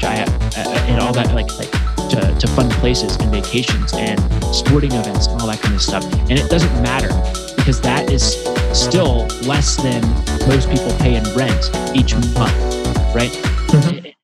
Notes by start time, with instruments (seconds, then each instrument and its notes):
Already playing: ambient pad E4 A4 C#5 F#5
0.02 upright piano B3 F#4 A4 C#5 E5 G#5, clap, open hi-hat, high conga, shaker
0.16 closed hi-hat, tambourine, high conga
0.26 analog synth bass B1, ambient pad D4, kick, closed hi-hat, tambourine, shaker
0.40 analog synth bass A2, snare, tambourine
0.52 open hi-hat
0.65 upright piano B3 F#4 A4 B4 D5 F#5, closed hi-hat, tambourine
0.71 ambient pad B4
0.76 upright piano F#4, kick, snare, clap, closed hi-hat, tambourine, shaker
0.89 analog synth bass B1, upright piano B3 F#4 A4 B4 D5 F#5, tambourine
1.00 analog synth bass B2, open hi-hat, shaker
1.13 analog synth bass B2, closed hi-hat, tambourine
1.25 analog synth bass A1, upright piano A3 F#4 A4 C#5 E5 F#5, ambient pad E4, kick, closed hi-hat, tambourine, shaker
1.38 ambient pad C#5, tambourine
1.49 open hi-hat, high woodblock, shaker
1.62 snare, closed hi-hat, tambourine
1.73 kick, snare, clap, closed hi-hat, tambourine, shaker
1.87 tambourine, high woodblock
1.97 upright piano D3 F#4 A4 C#5 D5 A5, ambient pad D4, open hi-hat, high conga, shaker
2.11 closed hi-hat, tambourine, high conga
2.22 analog synth bass D2, kick, closed hi-hat, tambourine, shaker
2.36 tambourine
2.47 analog synth bass D2, open hi-hat, shaker
2.60 analog synth bass A1, upright piano D3 F#4 A4 C#5 D5 F#5, closed hi-hat, tambourine
2.70 upright piano F#3 C#5 D5, kick, snare, clap, closed hi-hat, tambourine, shaker
2.84 analog synth bass D1, upright piano F#3 F#4 A4 C#5 E5 F#5, tambourine
2.95 ambient pad E4, open hi-hat, shaker
3.09 analog synth bass F#1, closed hi-hat, tambourine
3.19 analog synth bass F#1, upright piano F#3 F#4 A4 C#5 E5 F#5, kick, closed hi-hat, tambourine, shaker
3.33 snare, tambourine, high woodblock
3.43 snare, open hi-hat, high woodblock, shaker
3.58 closed hi-hat, tambourine
3.68 kick, snare, clap, closed hi-hat, tambourine, shaker
3.82 tambourine, high woodblock
3.92 upright piano B3 F#4 A4 C#5 E5 G#5, open hi-hat, high conga, shaker
4.06 closed hi-hat, tambourine, high conga
4.17 analog synth bass B1, ambient pad D4, kick, closed hi-hat, tambourine, swell, shaker
4.30 analog synth bass A2, ambient pad B4, snare, tambourine, high conga
4.41 upright piano B3 F#4 A4 B4 D5 G#5, kick, open hi-hat, high conga
4.55 closed hi-hat, tambourine
4.66 analog synth bass B2, kick, snare, clap, closed hi-hat, tambourine, shaker
4.80 tambourine
4.90 upright piano A3 F#4 A4 B4 D5 F#5, open hi-hat, shaker
5.04 closed hi-hat, tambourine
5.14 analog synth bass A1, upright piano A3 F#4 A4 C#5 E5 F#5, ambient pad E4, string machine F#4 F#5, kick, closed hi-hat, tambourine, shaker
5.25 ambient pad C#5, tambourine
5.29 shaker
5.39 open hi-hat, high woodblock, shaker
5.53 snare, closed hi-hat, tambourine, shaker
5.63 kick, snare, clap, closed hi-hat, tambourine, shaker
5.77 tambourine, high woodblock, shaker
5.88 upright piano D3 F#4 A4 C#5 D5 A5, ambient pad D4, open hi-hat, high conga, shaker
6.01 closed hi-hat, tambourine, high conga, shaker
6.12 analog synth bass D2, kick, closed hi-hat, tambourine, shaker
6.26 tambourine, shaker
6.37 analog synth bass D2, vibraphone A4, open hi-hat, shaker
6.50 analog synth bass A1, upright piano D3 F#4 A4 C#5 D5 F#5, closed hi-hat, tambourine, shaker
6.61 upright piano F#3 F#4 A4 C#5 D5, kick, snare, clap, closed hi-hat, tambourine, shaker
6.75 analog synth bass D1, upright piano F#3 F#4 A4 C#5 E5 F#5, tambourine, shaker
6.86 ambient pad E4, open hi-hat, shaker
6.99 analog synth bass F#1, closed hi-hat, tambourine, shaker
7.10 analog synth bass F#1, upright piano F#3 F#4 A4 C#5 E5 F#5, kick, closed hi-hat, tambourine, shaker
7.24 snare, tambourine, shaker
7.35 open hi-hat, high woodblock, shaker
7.48 closed hi-hat, tambourine, shaker
7.58 kick, snare, clap, closed hi-hat, tambourine, shaker
7.72 tambourine, high woodblock, shaker
7.83 upright piano B3 F#4 A4 C#5 E5 G#5, clap, open hi-hat, high conga, shaker
7.96 vibraphone B4, closed hi-hat, tambourine, high conga, shaker
8.07 analog synth bass B1, ambient pad D4, kick, closed hi-hat, tambourine, shaker
8.21 analog synth bass A2, vibraphone B4, snare, tambourine, shaker
8.32 open hi-hat, shaker
8.45 upright piano B3 F#4 A4 B4 D5 F#5, closed hi-hat, tambourine, shaker
8.52 ambient pad B4, tambourine
8.56 upright piano A4, kick, snare, clap, closed hi-hat, shaker
8.69 analog synth bass B1, upright piano B3 F#4 A4 B4 D5 F#5, tambourine, shaker
8.81 analog synth bass B2, open hi-hat, shaker
8.94 analog synth bass B2, closed hi-hat, tambourine, shaker
9.05 analog synth bass A1, upright piano A3 F#4 A4 C#5 E5 F#5, ambient pad E4, kick, closed hi-hat, tambourine, shaker
9.18 tambourine, shaker
9.25 ambient pad C#5
9.30 open hi-hat, high woodblock, shaker
9.43 snare, closed hi-hat, tambourine, shaker
9.54 kick, snare, clap, closed hi-hat, tambourine, shaker
9.67 tambourine, high woodblock, shaker
9.78 upright piano D3 F#4 A4 C#5 D5 A5, ambient pad D4, open hi-hat, high conga, shaker
9.92 closed hi-hat, tambourine, high conga, shaker
10.03 analog synth bass D2, kick, closed hi-hat, tambourine, shaker
10.16 tambourine, shaker
10.27 analog synth bass D2, vibraphone A4, open hi-hat, shaker
10.40 analog synth bass A1, upright piano D3 F#4 A4 C#5 D5 F#5, closed hi-hat, tambourine, shaker
10.51 upright piano F#3 F#4 A4 C#5 D5 F#5, kick, snare, clap, closed hi-hat, tambourine, shaker
10.65 analog synth bass D1, upright piano F#3 F#4 A4 C#5 E5 F#5, tambourine, shaker
10.76 ambient pad E4, open hi-hat, shaker
10.89 analog synth bass F#1, closed hi-hat, tambourine, shaker
10.99 analog synth bass F#1, upright piano F#3 F#4 A4 C#5 E5 F#5, kick, closed hi-hat, tambourine, shaker
11.14 snare, tambourine, shaker
11.24 vibraphone C#5, open hi-hat, high woodblock, shaker
11.38 closed hi-hat, tambourine, shaker
11.49 kick, snare, clap, closed hi-hat, tambourine, shaker
11.63 tambourine, high woodblock, shaker
11.73 upright piano B3 F#4 A4 C#5 E5 G#5, clap, open hi-hat, high conga, shaker
11.86 closed hi-hat, tambourine, high conga, shaker
11.97 analog synth bass B1, ambient pad D4, kick, closed hi-hat, tambourine, shaker
12.11 analog synth bass A2, snare, tambourine, shaker
12.22 ambient pad B4, kick, open hi-hat, shaker
12.36 analog synth bass B2, upright piano B3 F#4 A4 B4 D5 F#5, closed hi-hat, tambourine, shaker
12.46 upright piano B3 F#4 A4 B4 D5 F#5, kick, snare, clap, closed hi-hat, tambourine, shaker
12.60 upright piano B3 F#4 A4 B4 D5 F#5, tambourine, shaker
12.71 open hi-hat, shaker
12.84 analog synth bass B1, closed hi-hat, tambourine, shaker
12.95 analog synth bass A1, upright piano A3 F#4 A4 C#5 E5 F#5, ambient pad E4, kick, closed hi-hat, tambourine, shaker
13.09 tambourine, shaker
13.20 open hi-hat, high woodblock, shaker
13.26 ambient pad C#5
13.33 snare, closed hi-hat, tambourine, shaker
13.43 kick, snare, clap, closed hi-hat, tambourine, shaker
13.57 tambourine, high woodblock, shaker
13.68 upright piano D3 F#4 A4 C#5 D5 A5, ambient pad D4, open hi-hat, high conga, shaker
13.82 closed hi-hat, tambourine, high conga, shaker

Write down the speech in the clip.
I, I, I, and all that, like, like to, to fun places and vacations and sporting events and all that kind of stuff. And it doesn't matter because that is still less than most people pay in rent each month, right? Mm-hmm.